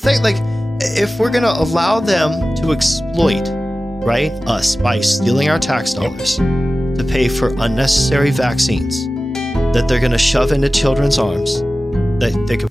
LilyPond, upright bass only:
\new Staff \with { instrumentName = "Upright bass" } { \clef bass \time 4/4 \key a \minor \tempo 4 = 76 a,,2 e,4 fis,,4 | g,,2 g,4 g,,4 | f,,2 c,4 dis,4 | e,,2 b,,4 gis,,4 | }